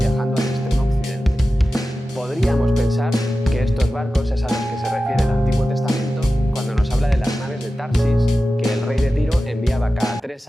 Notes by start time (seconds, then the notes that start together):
Already playing: C3 G#3 G4 C5
0.00 closed hi-hat
0.36 snare, closed hi-hat
0.71 G#1, closed hi-hat
1.04 closed hi-hat
1.26 kick
1.39 G1, kick, closed hi-hat
1.61 kick
1.72 snare, closed hi-hat
2.09 open hi-hat
2.39 A#2 A#3, closed hi-hat
2.43 A#1 G#4, kick
2.48 C#5
2.76 closed hi-hat
3.12 snare, closed hi-hat
3.46 G#1, kick, closed hi-hat
3.80 kick, closed hi-hat
4.15 A#1, kick, closed hi-hat
4.48 G#5, snare, closed hi-hat
4.84 G5, closed hi-hat
5.06 F5
5.14 C3 G#3
5.18 G#1 G4, kick, closed hi-hat
5.22 C5
5.52 closed hi-hat
5.88 snare, closed hi-hat
6.22 G#1, closed hi-hat
6.55 closed hi-hat
6.78 kick
6.90 G1, closed hi-hat
7.12 kick
7.24 snare, closed hi-hat
7.61 closed hi-hat
7.91 A#2 A#3, closed hi-hat
7.95 A#1 G#4, kick
7.99 C#5
8.28 closed hi-hat
8.64 snare, closed hi-hat
8.98 G#1, kick, closed hi-hat
9.31 kick, closed hi-hat
9.66 A#1, kick, closed hi-hat
10.00 G#5, snare, closed hi-hat